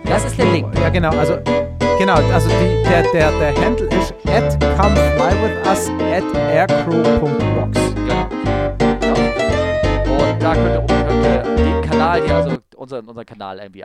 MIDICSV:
0, 0, Header, 1, 4, 480
1, 0, Start_track
1, 0, Key_signature, 0, "minor"
1, 0, Tempo, 349243
1, 69, Time_signature, 3, 2, 24, 8
1, 5844, Key_signature, -1, "minor"
1, 17257, End_track
2, 0, Start_track
2, 0, Title_t, "Steel-string acoustic guitar"
2, 0, Program_c, 0, 25
2, 2503, Note_on_c, 0, 71, 78
2, 2966, Note_off_c, 0, 71, 0
2, 2971, Note_on_c, 0, 69, 93
2, 3403, Note_off_c, 0, 69, 0
2, 3419, Note_on_c, 0, 69, 84
2, 3877, Note_off_c, 0, 69, 0
2, 3906, Note_on_c, 0, 67, 65
2, 4180, Note_on_c, 0, 71, 78
2, 4182, Note_off_c, 0, 67, 0
2, 4249, Note_off_c, 0, 71, 0
2, 4405, Note_on_c, 0, 69, 78
2, 5310, Note_off_c, 0, 69, 0
2, 6633, Note_on_c, 0, 76, 81
2, 6804, Note_off_c, 0, 76, 0
2, 6809, Note_on_c, 0, 74, 77
2, 7123, Note_off_c, 0, 74, 0
2, 7129, Note_on_c, 0, 72, 78
2, 7197, Note_off_c, 0, 72, 0
2, 7300, Note_on_c, 0, 69, 77
2, 8006, Note_off_c, 0, 69, 0
2, 12399, Note_on_c, 0, 76, 90
2, 12468, Note_off_c, 0, 76, 0
2, 12602, Note_on_c, 0, 74, 72
2, 12903, Note_off_c, 0, 74, 0
2, 12908, Note_on_c, 0, 76, 86
2, 13040, Note_off_c, 0, 76, 0
2, 13088, Note_on_c, 0, 75, 83
2, 13775, Note_off_c, 0, 75, 0
2, 17257, End_track
3, 0, Start_track
3, 0, Title_t, "Steel-string acoustic guitar"
3, 0, Program_c, 1, 25
3, 82, Note_on_c, 1, 49, 50
3, 91, Note_on_c, 1, 52, 55
3, 91, Note_on_c, 1, 57, 58
3, 92, Note_on_c, 1, 68, 62
3, 94, Note_on_c, 1, 61, 54
3, 356, Note_off_c, 1, 49, 0
3, 361, Note_off_c, 1, 52, 0
3, 361, Note_off_c, 1, 57, 0
3, 362, Note_off_c, 1, 61, 0
3, 362, Note_off_c, 1, 68, 0
3, 556, Note_on_c, 1, 49, 79
3, 565, Note_on_c, 1, 52, 85
3, 567, Note_on_c, 1, 57, 80
3, 570, Note_on_c, 1, 61, 79
3, 572, Note_on_c, 1, 68, 96
3, 702, Note_off_c, 1, 49, 0
3, 707, Note_off_c, 1, 52, 0
3, 708, Note_off_c, 1, 57, 0
3, 709, Note_off_c, 1, 61, 0
3, 710, Note_off_c, 1, 68, 0
3, 1040, Note_on_c, 1, 49, 75
3, 1043, Note_on_c, 1, 57, 72
3, 1045, Note_on_c, 1, 52, 69
3, 1054, Note_on_c, 1, 61, 86
3, 1055, Note_on_c, 1, 68, 74
3, 1185, Note_off_c, 1, 49, 0
3, 1187, Note_off_c, 1, 57, 0
3, 1188, Note_off_c, 1, 52, 0
3, 1192, Note_off_c, 1, 61, 0
3, 1193, Note_off_c, 1, 68, 0
3, 1528, Note_on_c, 1, 52, 58
3, 1530, Note_on_c, 1, 59, 64
3, 1535, Note_on_c, 1, 62, 59
3, 1539, Note_on_c, 1, 68, 58
3, 1802, Note_off_c, 1, 52, 0
3, 1803, Note_off_c, 1, 59, 0
3, 1806, Note_off_c, 1, 62, 0
3, 1808, Note_off_c, 1, 68, 0
3, 2004, Note_on_c, 1, 52, 86
3, 2012, Note_on_c, 1, 59, 76
3, 2016, Note_on_c, 1, 62, 79
3, 2022, Note_on_c, 1, 68, 87
3, 2149, Note_off_c, 1, 52, 0
3, 2153, Note_off_c, 1, 59, 0
3, 2155, Note_off_c, 1, 62, 0
3, 2158, Note_off_c, 1, 68, 0
3, 2481, Note_on_c, 1, 52, 80
3, 2481, Note_on_c, 1, 59, 77
3, 2492, Note_on_c, 1, 62, 93
3, 2494, Note_on_c, 1, 68, 82
3, 2628, Note_off_c, 1, 52, 0
3, 2628, Note_off_c, 1, 59, 0
3, 2634, Note_off_c, 1, 62, 0
3, 2634, Note_off_c, 1, 68, 0
3, 2957, Note_on_c, 1, 52, 59
3, 2964, Note_on_c, 1, 55, 60
3, 2969, Note_on_c, 1, 60, 55
3, 2969, Note_on_c, 1, 64, 65
3, 2976, Note_on_c, 1, 69, 63
3, 3239, Note_off_c, 1, 52, 0
3, 3242, Note_off_c, 1, 55, 0
3, 3245, Note_off_c, 1, 60, 0
3, 3245, Note_off_c, 1, 64, 0
3, 3248, Note_off_c, 1, 69, 0
3, 3436, Note_on_c, 1, 52, 91
3, 3444, Note_on_c, 1, 55, 92
3, 3449, Note_on_c, 1, 60, 86
3, 3449, Note_on_c, 1, 64, 82
3, 3453, Note_on_c, 1, 69, 84
3, 3587, Note_off_c, 1, 52, 0
3, 3591, Note_off_c, 1, 55, 0
3, 3594, Note_off_c, 1, 60, 0
3, 3594, Note_off_c, 1, 64, 0
3, 3596, Note_off_c, 1, 69, 0
3, 3925, Note_on_c, 1, 52, 81
3, 3927, Note_on_c, 1, 55, 73
3, 3931, Note_on_c, 1, 60, 76
3, 3933, Note_on_c, 1, 64, 70
3, 3937, Note_on_c, 1, 69, 77
3, 4072, Note_off_c, 1, 52, 0
3, 4073, Note_off_c, 1, 55, 0
3, 4075, Note_off_c, 1, 60, 0
3, 4076, Note_off_c, 1, 64, 0
3, 4078, Note_off_c, 1, 69, 0
3, 4412, Note_on_c, 1, 52, 47
3, 4414, Note_on_c, 1, 55, 57
3, 4417, Note_on_c, 1, 60, 64
3, 4422, Note_on_c, 1, 64, 60
3, 4425, Note_on_c, 1, 69, 58
3, 4688, Note_off_c, 1, 52, 0
3, 4689, Note_off_c, 1, 55, 0
3, 4690, Note_off_c, 1, 60, 0
3, 4693, Note_off_c, 1, 64, 0
3, 4694, Note_off_c, 1, 69, 0
3, 4888, Note_on_c, 1, 52, 77
3, 4891, Note_on_c, 1, 55, 82
3, 4896, Note_on_c, 1, 60, 82
3, 4903, Note_on_c, 1, 64, 80
3, 4904, Note_on_c, 1, 69, 92
3, 5034, Note_off_c, 1, 52, 0
3, 5035, Note_off_c, 1, 55, 0
3, 5038, Note_off_c, 1, 60, 0
3, 5041, Note_off_c, 1, 64, 0
3, 5042, Note_off_c, 1, 69, 0
3, 5370, Note_on_c, 1, 52, 70
3, 5376, Note_on_c, 1, 55, 80
3, 5380, Note_on_c, 1, 60, 81
3, 5380, Note_on_c, 1, 64, 88
3, 5387, Note_on_c, 1, 69, 83
3, 5515, Note_off_c, 1, 52, 0
3, 5518, Note_off_c, 1, 55, 0
3, 5520, Note_off_c, 1, 60, 0
3, 5520, Note_off_c, 1, 64, 0
3, 5523, Note_off_c, 1, 69, 0
3, 5859, Note_on_c, 1, 50, 54
3, 5865, Note_on_c, 1, 53, 57
3, 5867, Note_on_c, 1, 60, 56
3, 5874, Note_on_c, 1, 62, 71
3, 5876, Note_on_c, 1, 69, 71
3, 6131, Note_off_c, 1, 50, 0
3, 6135, Note_off_c, 1, 53, 0
3, 6135, Note_off_c, 1, 60, 0
3, 6139, Note_off_c, 1, 62, 0
3, 6140, Note_off_c, 1, 69, 0
3, 6331, Note_on_c, 1, 50, 77
3, 6335, Note_on_c, 1, 53, 91
3, 6338, Note_on_c, 1, 62, 95
3, 6340, Note_on_c, 1, 60, 90
3, 6345, Note_on_c, 1, 69, 90
3, 6476, Note_off_c, 1, 50, 0
3, 6478, Note_off_c, 1, 53, 0
3, 6479, Note_off_c, 1, 62, 0
3, 6480, Note_off_c, 1, 60, 0
3, 6483, Note_off_c, 1, 69, 0
3, 6625, Note_on_c, 1, 69, 50
3, 6635, Note_on_c, 1, 62, 40
3, 6649, Note_on_c, 1, 60, 44
3, 6795, Note_off_c, 1, 60, 0
3, 6800, Note_off_c, 1, 69, 0
3, 6803, Note_off_c, 1, 62, 0
3, 6807, Note_on_c, 1, 50, 77
3, 6811, Note_on_c, 1, 53, 75
3, 6812, Note_on_c, 1, 60, 84
3, 6816, Note_on_c, 1, 69, 86
3, 6820, Note_on_c, 1, 62, 85
3, 6953, Note_off_c, 1, 50, 0
3, 6955, Note_off_c, 1, 53, 0
3, 6956, Note_off_c, 1, 60, 0
3, 6958, Note_off_c, 1, 69, 0
3, 6960, Note_off_c, 1, 62, 0
3, 7099, Note_on_c, 1, 69, 55
3, 7112, Note_on_c, 1, 62, 42
3, 7117, Note_on_c, 1, 60, 43
3, 7260, Note_off_c, 1, 60, 0
3, 7269, Note_off_c, 1, 69, 0
3, 7275, Note_on_c, 1, 53, 52
3, 7276, Note_on_c, 1, 60, 55
3, 7280, Note_off_c, 1, 62, 0
3, 7285, Note_on_c, 1, 63, 61
3, 7286, Note_on_c, 1, 69, 64
3, 7558, Note_off_c, 1, 53, 0
3, 7559, Note_off_c, 1, 60, 0
3, 7563, Note_off_c, 1, 63, 0
3, 7564, Note_off_c, 1, 69, 0
3, 7753, Note_on_c, 1, 53, 88
3, 7757, Note_on_c, 1, 60, 78
3, 7766, Note_on_c, 1, 63, 91
3, 7772, Note_on_c, 1, 69, 97
3, 7906, Note_off_c, 1, 53, 0
3, 7908, Note_off_c, 1, 60, 0
3, 7912, Note_off_c, 1, 63, 0
3, 7915, Note_off_c, 1, 69, 0
3, 8038, Note_on_c, 1, 69, 48
3, 8049, Note_on_c, 1, 63, 49
3, 8063, Note_on_c, 1, 60, 45
3, 8220, Note_off_c, 1, 60, 0
3, 8225, Note_off_c, 1, 63, 0
3, 8228, Note_off_c, 1, 69, 0
3, 8230, Note_on_c, 1, 53, 76
3, 8237, Note_on_c, 1, 60, 76
3, 8242, Note_on_c, 1, 63, 83
3, 8244, Note_on_c, 1, 69, 87
3, 8383, Note_off_c, 1, 53, 0
3, 8387, Note_off_c, 1, 60, 0
3, 8390, Note_off_c, 1, 63, 0
3, 8391, Note_off_c, 1, 69, 0
3, 8515, Note_on_c, 1, 69, 51
3, 8528, Note_on_c, 1, 63, 42
3, 8536, Note_on_c, 1, 60, 41
3, 8706, Note_off_c, 1, 69, 0
3, 8712, Note_off_c, 1, 63, 0
3, 8714, Note_off_c, 1, 60, 0
3, 8714, Note_on_c, 1, 50, 57
3, 8718, Note_on_c, 1, 53, 51
3, 8719, Note_on_c, 1, 58, 59
3, 8722, Note_on_c, 1, 69, 66
3, 8724, Note_on_c, 1, 62, 62
3, 8996, Note_off_c, 1, 50, 0
3, 8999, Note_off_c, 1, 53, 0
3, 8999, Note_off_c, 1, 58, 0
3, 9000, Note_off_c, 1, 69, 0
3, 9001, Note_off_c, 1, 62, 0
3, 9190, Note_on_c, 1, 50, 86
3, 9191, Note_on_c, 1, 53, 81
3, 9200, Note_on_c, 1, 58, 87
3, 9201, Note_on_c, 1, 62, 98
3, 9205, Note_on_c, 1, 69, 88
3, 9343, Note_off_c, 1, 50, 0
3, 9343, Note_off_c, 1, 53, 0
3, 9348, Note_off_c, 1, 58, 0
3, 9348, Note_off_c, 1, 62, 0
3, 9350, Note_off_c, 1, 69, 0
3, 9491, Note_on_c, 1, 69, 52
3, 9504, Note_on_c, 1, 62, 53
3, 9514, Note_on_c, 1, 58, 38
3, 9668, Note_off_c, 1, 62, 0
3, 9672, Note_off_c, 1, 58, 0
3, 9673, Note_off_c, 1, 69, 0
3, 9676, Note_on_c, 1, 50, 85
3, 9683, Note_on_c, 1, 53, 75
3, 9684, Note_on_c, 1, 62, 92
3, 9688, Note_on_c, 1, 58, 89
3, 9693, Note_on_c, 1, 69, 88
3, 9825, Note_off_c, 1, 50, 0
3, 9828, Note_off_c, 1, 53, 0
3, 9829, Note_off_c, 1, 62, 0
3, 9831, Note_off_c, 1, 58, 0
3, 9834, Note_off_c, 1, 69, 0
3, 9971, Note_on_c, 1, 69, 54
3, 9989, Note_on_c, 1, 62, 46
3, 9997, Note_on_c, 1, 58, 42
3, 10152, Note_off_c, 1, 69, 0
3, 10161, Note_off_c, 1, 62, 0
3, 10164, Note_on_c, 1, 51, 58
3, 10165, Note_off_c, 1, 58, 0
3, 10170, Note_on_c, 1, 60, 63
3, 10172, Note_on_c, 1, 54, 59
3, 10173, Note_on_c, 1, 63, 65
3, 10177, Note_on_c, 1, 68, 65
3, 10440, Note_off_c, 1, 51, 0
3, 10443, Note_off_c, 1, 60, 0
3, 10444, Note_off_c, 1, 54, 0
3, 10445, Note_off_c, 1, 63, 0
3, 10447, Note_off_c, 1, 68, 0
3, 10651, Note_on_c, 1, 51, 76
3, 10658, Note_on_c, 1, 54, 87
3, 10661, Note_on_c, 1, 60, 77
3, 10661, Note_on_c, 1, 63, 94
3, 10662, Note_on_c, 1, 68, 85
3, 10792, Note_off_c, 1, 51, 0
3, 10795, Note_off_c, 1, 54, 0
3, 10797, Note_off_c, 1, 60, 0
3, 10797, Note_off_c, 1, 63, 0
3, 10797, Note_off_c, 1, 68, 0
3, 10940, Note_on_c, 1, 68, 51
3, 10951, Note_on_c, 1, 63, 49
3, 10967, Note_on_c, 1, 60, 38
3, 11116, Note_off_c, 1, 60, 0
3, 11116, Note_off_c, 1, 68, 0
3, 11121, Note_off_c, 1, 63, 0
3, 11125, Note_on_c, 1, 51, 84
3, 11126, Note_on_c, 1, 54, 82
3, 11132, Note_on_c, 1, 60, 75
3, 11138, Note_on_c, 1, 63, 78
3, 11140, Note_on_c, 1, 68, 91
3, 11268, Note_off_c, 1, 51, 0
3, 11269, Note_off_c, 1, 54, 0
3, 11272, Note_off_c, 1, 60, 0
3, 11275, Note_off_c, 1, 63, 0
3, 11275, Note_off_c, 1, 68, 0
3, 11418, Note_on_c, 1, 68, 53
3, 11436, Note_on_c, 1, 63, 44
3, 11442, Note_on_c, 1, 60, 43
3, 11594, Note_off_c, 1, 68, 0
3, 11603, Note_off_c, 1, 63, 0
3, 11606, Note_off_c, 1, 60, 0
3, 11621, Note_on_c, 1, 50, 59
3, 11625, Note_on_c, 1, 53, 65
3, 11628, Note_on_c, 1, 58, 65
3, 11631, Note_on_c, 1, 62, 63
3, 11634, Note_on_c, 1, 67, 61
3, 11887, Note_off_c, 1, 50, 0
3, 11889, Note_off_c, 1, 53, 0
3, 11890, Note_off_c, 1, 58, 0
3, 11892, Note_off_c, 1, 62, 0
3, 11894, Note_off_c, 1, 67, 0
3, 12094, Note_on_c, 1, 50, 94
3, 12097, Note_on_c, 1, 53, 87
3, 12097, Note_on_c, 1, 58, 88
3, 12107, Note_on_c, 1, 62, 93
3, 12112, Note_on_c, 1, 67, 96
3, 12231, Note_off_c, 1, 50, 0
3, 12233, Note_off_c, 1, 53, 0
3, 12233, Note_off_c, 1, 58, 0
3, 12238, Note_off_c, 1, 62, 0
3, 12240, Note_off_c, 1, 67, 0
3, 12380, Note_on_c, 1, 67, 52
3, 12393, Note_on_c, 1, 62, 45
3, 12399, Note_on_c, 1, 58, 45
3, 12554, Note_off_c, 1, 67, 0
3, 12561, Note_off_c, 1, 62, 0
3, 12564, Note_off_c, 1, 58, 0
3, 12575, Note_on_c, 1, 53, 88
3, 12576, Note_on_c, 1, 50, 81
3, 12580, Note_on_c, 1, 58, 79
3, 12582, Note_on_c, 1, 62, 92
3, 12589, Note_on_c, 1, 67, 91
3, 12712, Note_off_c, 1, 50, 0
3, 12712, Note_off_c, 1, 53, 0
3, 12714, Note_off_c, 1, 58, 0
3, 12715, Note_off_c, 1, 62, 0
3, 12719, Note_off_c, 1, 67, 0
3, 12862, Note_on_c, 1, 67, 57
3, 12874, Note_on_c, 1, 62, 47
3, 12886, Note_on_c, 1, 58, 44
3, 13035, Note_off_c, 1, 67, 0
3, 13041, Note_off_c, 1, 62, 0
3, 13046, Note_on_c, 1, 53, 60
3, 13047, Note_off_c, 1, 58, 0
3, 13055, Note_on_c, 1, 60, 64
3, 13056, Note_on_c, 1, 63, 55
3, 13060, Note_on_c, 1, 69, 61
3, 13318, Note_off_c, 1, 53, 0
3, 13322, Note_off_c, 1, 60, 0
3, 13323, Note_off_c, 1, 63, 0
3, 13325, Note_off_c, 1, 69, 0
3, 13516, Note_on_c, 1, 53, 76
3, 13522, Note_on_c, 1, 60, 88
3, 13531, Note_on_c, 1, 63, 97
3, 13532, Note_on_c, 1, 69, 90
3, 13661, Note_off_c, 1, 53, 0
3, 13664, Note_off_c, 1, 60, 0
3, 13669, Note_off_c, 1, 63, 0
3, 13669, Note_off_c, 1, 69, 0
3, 13807, Note_on_c, 1, 69, 56
3, 13825, Note_on_c, 1, 63, 56
3, 13833, Note_on_c, 1, 60, 46
3, 13987, Note_off_c, 1, 69, 0
3, 13989, Note_off_c, 1, 60, 0
3, 13991, Note_off_c, 1, 63, 0
3, 14003, Note_on_c, 1, 53, 83
3, 14006, Note_on_c, 1, 60, 94
3, 14007, Note_on_c, 1, 63, 84
3, 14014, Note_on_c, 1, 69, 90
3, 14145, Note_off_c, 1, 53, 0
3, 14146, Note_off_c, 1, 60, 0
3, 14147, Note_off_c, 1, 63, 0
3, 14150, Note_off_c, 1, 69, 0
3, 14295, Note_on_c, 1, 69, 52
3, 14307, Note_on_c, 1, 63, 52
3, 14317, Note_on_c, 1, 60, 48
3, 14471, Note_off_c, 1, 69, 0
3, 14477, Note_off_c, 1, 63, 0
3, 14479, Note_on_c, 1, 50, 58
3, 14482, Note_off_c, 1, 60, 0
3, 14485, Note_on_c, 1, 53, 59
3, 14490, Note_on_c, 1, 58, 60
3, 14494, Note_on_c, 1, 67, 69
3, 14495, Note_on_c, 1, 62, 62
3, 14754, Note_off_c, 1, 50, 0
3, 14757, Note_off_c, 1, 53, 0
3, 14759, Note_off_c, 1, 58, 0
3, 14761, Note_off_c, 1, 67, 0
3, 14762, Note_off_c, 1, 62, 0
3, 14957, Note_on_c, 1, 50, 91
3, 14966, Note_on_c, 1, 53, 102
3, 14970, Note_on_c, 1, 58, 76
3, 14970, Note_on_c, 1, 67, 89
3, 14972, Note_on_c, 1, 62, 97
3, 15101, Note_off_c, 1, 50, 0
3, 15106, Note_off_c, 1, 53, 0
3, 15107, Note_off_c, 1, 58, 0
3, 15108, Note_off_c, 1, 67, 0
3, 15109, Note_off_c, 1, 62, 0
3, 15246, Note_on_c, 1, 67, 59
3, 15257, Note_on_c, 1, 62, 58
3, 15273, Note_on_c, 1, 58, 46
3, 15423, Note_off_c, 1, 62, 0
3, 15425, Note_off_c, 1, 58, 0
3, 15426, Note_off_c, 1, 67, 0
3, 15433, Note_on_c, 1, 53, 91
3, 15434, Note_on_c, 1, 50, 74
3, 15440, Note_on_c, 1, 62, 84
3, 15442, Note_on_c, 1, 58, 87
3, 15445, Note_on_c, 1, 67, 90
3, 15579, Note_off_c, 1, 50, 0
3, 15579, Note_off_c, 1, 53, 0
3, 15582, Note_off_c, 1, 62, 0
3, 15583, Note_off_c, 1, 58, 0
3, 15585, Note_off_c, 1, 67, 0
3, 15718, Note_on_c, 1, 67, 48
3, 15732, Note_on_c, 1, 62, 42
3, 15738, Note_on_c, 1, 58, 41
3, 15888, Note_off_c, 1, 58, 0
3, 15899, Note_off_c, 1, 67, 0
3, 15900, Note_on_c, 1, 51, 56
3, 15904, Note_on_c, 1, 58, 58
3, 15907, Note_on_c, 1, 61, 69
3, 15908, Note_off_c, 1, 62, 0
3, 15913, Note_on_c, 1, 70, 61
3, 15915, Note_on_c, 1, 67, 69
3, 16184, Note_off_c, 1, 51, 0
3, 16186, Note_off_c, 1, 58, 0
3, 16187, Note_off_c, 1, 61, 0
3, 16190, Note_off_c, 1, 70, 0
3, 16191, Note_off_c, 1, 67, 0
3, 16382, Note_on_c, 1, 51, 76
3, 16386, Note_on_c, 1, 58, 90
3, 16392, Note_on_c, 1, 61, 80
3, 16392, Note_on_c, 1, 70, 84
3, 16394, Note_on_c, 1, 67, 91
3, 16533, Note_off_c, 1, 51, 0
3, 16535, Note_off_c, 1, 58, 0
3, 16538, Note_off_c, 1, 61, 0
3, 16538, Note_off_c, 1, 70, 0
3, 16539, Note_off_c, 1, 67, 0
3, 16676, Note_on_c, 1, 70, 56
3, 16687, Note_on_c, 1, 67, 44
3, 16696, Note_on_c, 1, 61, 46
3, 16860, Note_off_c, 1, 70, 0
3, 16866, Note_off_c, 1, 67, 0
3, 16868, Note_off_c, 1, 61, 0
3, 16870, Note_on_c, 1, 52, 77
3, 16874, Note_on_c, 1, 59, 74
3, 16884, Note_on_c, 1, 62, 81
3, 16887, Note_on_c, 1, 68, 81
3, 17018, Note_off_c, 1, 52, 0
3, 17019, Note_off_c, 1, 59, 0
3, 17024, Note_off_c, 1, 62, 0
3, 17026, Note_off_c, 1, 68, 0
3, 17168, Note_on_c, 1, 68, 49
3, 17181, Note_on_c, 1, 62, 49
3, 17191, Note_on_c, 1, 59, 43
3, 17257, Note_off_c, 1, 59, 0
3, 17257, Note_off_c, 1, 62, 0
3, 17257, Note_off_c, 1, 68, 0
3, 17257, End_track
4, 0, Start_track
4, 0, Title_t, "Upright bass"
4, 0, Program_c, 2, 32
4, 64, Note_on_c, 2, 33, 68
4, 452, Note_off_c, 2, 33, 0
4, 549, Note_on_c, 2, 32, 67
4, 959, Note_off_c, 2, 32, 0
4, 1015, Note_on_c, 2, 30, 69
4, 1432, Note_off_c, 2, 30, 0
4, 1500, Note_on_c, 2, 28, 63
4, 2662, Note_off_c, 2, 28, 0
4, 2947, Note_on_c, 2, 33, 73
4, 4107, Note_off_c, 2, 33, 0
4, 4393, Note_on_c, 2, 28, 57
4, 5550, Note_off_c, 2, 28, 0
4, 5841, Note_on_c, 2, 38, 69
4, 6994, Note_off_c, 2, 38, 0
4, 7284, Note_on_c, 2, 41, 67
4, 8434, Note_off_c, 2, 41, 0
4, 8707, Note_on_c, 2, 34, 63
4, 9862, Note_off_c, 2, 34, 0
4, 10157, Note_on_c, 2, 32, 70
4, 11307, Note_off_c, 2, 32, 0
4, 11598, Note_on_c, 2, 31, 68
4, 12747, Note_off_c, 2, 31, 0
4, 13033, Note_on_c, 2, 29, 71
4, 13416, Note_off_c, 2, 29, 0
4, 13510, Note_on_c, 2, 31, 72
4, 13918, Note_off_c, 2, 31, 0
4, 13994, Note_on_c, 2, 33, 75
4, 14400, Note_off_c, 2, 33, 0
4, 14455, Note_on_c, 2, 34, 67
4, 15612, Note_off_c, 2, 34, 0
4, 15889, Note_on_c, 2, 39, 72
4, 16665, Note_off_c, 2, 39, 0
4, 16863, Note_on_c, 2, 40, 79
4, 17250, Note_off_c, 2, 40, 0
4, 17257, End_track
0, 0, End_of_file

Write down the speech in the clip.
Das ist der Link. Ja, genau, also, genau, also die, der, der, der Handle ist at come fly with us at aircrew.rocks. Genau. Ne? Und da könnt ihr, um, könnt ihr den Kanal hier, also unseren, unseren Kanal irgendwie